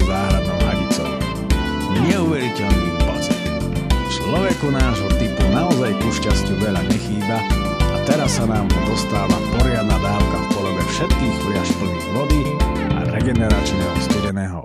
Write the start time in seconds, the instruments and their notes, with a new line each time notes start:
Already playing: analog synth pad C3 G3 A3 E4, tine electric piano G3 C4 E4 A4
0.00 lead electric guitar D5, kick, closed hi-hat
0.15 muted clean electric guitar stroke, closed hi-hat
0.30 slap bass G1, muted clean electric guitar stroke, kick, closed hi-hat
0.45 muted clean electric guitar stroke, closed hi-hat
0.60 slap bass A1, tine electric piano G3 C4 E4 A4, clean electric guitar G3 C4 E4 A4, kick, closed hi-hat
0.75 muted clean electric guitar stroke, closed hi-hat
0.90 muted clean electric guitar stroke, snare
1.05 clean electric guitar G3 C4 E4 A4, closed hi-hat
1.20 slap bass A1, clean electric guitar G3 C4 E4 A4, lead electric guitar C5, closed hi-hat
1.35 muted clean electric guitar stroke, closed hi-hat
1.50 slap bass D2, tine electric piano F3 C4 D4 A4, clean electric guitar F3 C4 D4 A4, analog synth pad D4 F4, lead electric guitar B4, kick, closed hi-hat
1.65 closed hi-hat
1.80 muted clean electric guitar stroke, closed hi-hat
1.95 slap bass F2, clean electric guitar F3 C4 D4 A4, closed hi-hat
2.10 slap bass F2, snare
2.25 muted clean electric guitar stroke, closed hi-hat
2.40 lead electric guitar A4, closed hi-hat
2.55 muted clean electric guitar stroke, closed hi-hat
2.70 slap bass E2, lead electric guitar D5, kick, closed hi-hat
2.85 muted clean electric guitar stroke, closed hi-hat
3.00 slap bass D2, tine electric piano F3 C4 D4 A4, clean electric guitar F3 C4 D4 A4, kick, closed hi-hat
3.15 muted clean electric guitar stroke, closed hi-hat
3.30 clean electric guitar F3 C4 D4 A4, snare
3.45 slap bass D2, muted clean electric guitar stroke, closed hi-hat
3.60 slap bass F1, muted clean electric guitar stroke, closed hi-hat
3.75 slap bass G1, clean electric guitar F3 C4 D4 A4, closed hi-hat
3.90 slap bass C2, tine electric piano G3 C4 E4 B4, clean electric guitar G3 B3 E4 G4, analog synth pad G3 C4 E4, lead electric guitar B4, kick, closed hi-hat
4.05 muted clean electric guitar stroke, closed hi-hat
4.20 muted clean electric guitar stroke, closed hi-hat
4.35 slap bass B1, clean electric guitar G3 B3 E4 G4, closed hi-hat
4.50 slap bass C2, muted clean electric guitar stroke, snare
4.65 muted clean electric guitar stroke, closed hi-hat
4.80 lead electric guitar D5, kick, closed hi-hat
4.95 muted clean electric guitar stroke, closed hi-hat
5.10 slap bass B1, muted clean electric guitar stroke, kick, closed hi-hat
5.25 muted clean electric guitar stroke, closed hi-hat
5.40 slap bass C2, tine electric piano G3 C4 E4 A4, clean electric guitar G3 B3 E4 G4, kick, closed hi-hat
5.55 muted clean electric guitar stroke, closed hi-hat
5.70 muted clean electric guitar stroke, snare
5.85 clean electric guitar G3 B3 E4 G4, closed hi-hat
6.00 slap bass D2, clean electric guitar G3 B3 E4 G4, lead electric guitar C5, closed hi-hat
6.15 muted clean electric guitar stroke, closed hi-hat
6.30 slap bass G1, analog synth pad D3 G3 F4, clean electric guitar F3 B3 D4 G4, tine electric piano G3 D4 F4 B4, lead electric guitar B4, kick, closed hi-hat
6.45 muted clean electric guitar stroke, closed hi-hat
6.60 muted clean electric guitar stroke, closed hi-hat
6.75 slap bass B1, clean electric guitar F3 B3 D4 G4, closed hi-hat
6.90 slap bass B1, muted clean electric guitar stroke, snare
7.05 muted clean electric guitar stroke, closed hi-hat
7.20 lead electric guitar A4, closed hi-hat
7.35 muted clean electric guitar stroke, closed hi-hat
7.50 slap bass A1, lead electric guitar D5, kick, closed hi-hat
7.65 muted clean electric guitar stroke, closed hi-hat
7.80 slap bass G1, clean electric guitar F3 B3 D4 G4, tine electric piano G3 D4 F4 B4, kick, closed hi-hat
7.95 muted clean electric guitar stroke, closed hi-hat
8.10 clean electric guitar F3 B3 D4 G4, snare
8.25 slap bass G1, muted clean electric guitar stroke, closed hi-hat
8.40 slap bass F1, muted clean electric guitar stroke, closed hi-hat
8.55 slap bass E1, clean electric guitar F3 B3 D4 G4, closed hi-hat
8.70 slap bass A1, analog synth pad C3 A3 E4, clean electric guitar G3 C4 E4 A4, tine electric piano G3 C4 E4 A4, lead electric guitar C5, kick, closed hi-hat
8.85 muted clean electric guitar stroke, closed hi-hat
9.00 muted clean electric guitar stroke, closed hi-hat
9.15 slap bass G1, clean electric guitar G3 C4 E4 A4, closed hi-hat
9.30 slap bass A1, muted clean electric guitar stroke, snare
9.45 muted clean electric guitar stroke, closed hi-hat
9.54 lead electric guitar F5
9.60 lead electric guitar E5, kick, closed hi-hat
9.75 muted clean electric guitar stroke, closed hi-hat
9.90 slap bass G1, lead electric guitar C5, muted clean electric guitar stroke, kick, closed hi-hat
10.05 muted clean electric guitar stroke, closed hi-hat
10.20 slap bass A1, tine electric piano G3 C4 E4 A4, clean electric guitar G3 C4 E4 A4, kick, closed hi-hat
10.35 muted clean electric guitar stroke, closed hi-hat
10.50 muted clean electric guitar stroke, snare
10.65 clean electric guitar G3 C4 E4 A4, closed hi-hat
10.80 slap bass A1, clean electric guitar G3 C4 E4 A4, closed hi-hat
10.95 muted clean electric guitar stroke, closed hi-hat
11.10 slap bass D2, tine electric piano F3 C4 D4 A4, analog synth pad F3 D4, clean electric guitar A3 C4 F4 A4, lead electric guitar C5, kick, closed hi-hat
11.25 muted clean electric guitar stroke, closed hi-hat
11.40 muted clean electric guitar stroke, closed hi-hat
11.55 slap bass F2, clean electric guitar A3 C4 F4 A4, closed hi-hat
11.70 slap bass F2, muted clean electric guitar stroke, snare
11.85 muted clean electric guitar stroke, closed hi-hat
12.00 closed hi-hat
12.15 muted clean electric guitar stroke, closed hi-hat
12.30 kick, closed hi-hat
12.45 slap bass D3, muted clean electric guitar stroke, closed hi-hat
12.60 slap bass D2, tine electric piano F3 C4 D4 A4, clean electric guitar A3 C4 F4 A4, kick, closed hi-hat
12.75 slap bass D2, muted clean electric guitar stroke, closed hi-hat
12.90 slap bass C2, clean electric guitar A3 C4 F4 A4, high tom
13.05 muted clean electric guitar stroke, mid tom
13.20 slap bass A1, muted clean electric guitar stroke, mid tom
13.35 clean electric guitar A3 C4 F4 A4, floor tom
13.50 slap bass D2, analog synth pad C3 A3 D4 F4, tine electric piano F3 C4 D4 A4, clean electric guitar A3 C4 F4 A4, lead electric guitar C5, kick, crash
13.65 muted clean electric guitar stroke, closed hi-hat
13.80 tine electric piano F3 C4 D4 A4, muted clean electric guitar stroke, closed hi-hat
13.95 slap bass C2, clean electric guitar A3 C4 F4 A4, closed hi-hat
14.10 slap bass D2, lead electric guitar D5, snare
14.25 muted clean electric guitar stroke, closed hi-hat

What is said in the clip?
záhradnou hadicou. Neuveriteľný pocit. Človeku nášho typu naozaj ku šťastiu veľa nechýba a teraz sa nám ho dostáva poriadna dávka v podobe všetkých fliaž plných vody a regeneračného studeného